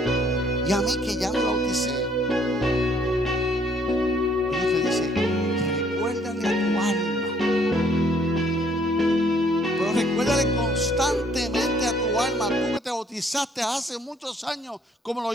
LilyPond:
<<
  \new Staff \with { instrumentName = "Lead electric guitar" } { \time 4/4 \key b \major \tempo 4 = 94 b'4. r8 b'4. gis'8 | fis'4 fis'2 fis'8 gis'8 | ais'4. r8 ais'4. fis'8 | e'4 e'4 e'4 fis'8 gis'8 |
b'4. r8 b'4 ais'8 gis'8 | }
  \new Staff \with { instrumentName = "FM electric piano" } { \time 4/4 \key b \major <b dis' fis' cis''>2 <b dis' fis' cis''>4. <b dis' fis' cis''>8 | <b dis' fis' cis''>2 <b dis' fis' cis''>4. <b dis' fis' cis''>8 | <gis cis' fis' a' ais'>2 <gis cis' fis' ais'>4. <gis cis' fis' ais'>8 | <gis b e' b'>2 <gis b e' b'>4. <gis b e' b'>8 |
<b dis' fis' c'' cis''>2 <b dis' fis' cis''>4. <b dis' fis' cis''>8 | }
  \new Staff \with { instrumentName = "FM electric piano" } { \clef bass \time 4/4 \key b \major <b,, b,>1 | <b,, b,>1 | fis,1 | <e, e>1 |
<b,, b,>1 | }
>>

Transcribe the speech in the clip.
Y a mí que ya me bauticé. Hoy Dios te dice, recuérdale a tu alma. Pero recuérdale constantemente a tu alma, tú que te bautizaste hace muchos años, como lo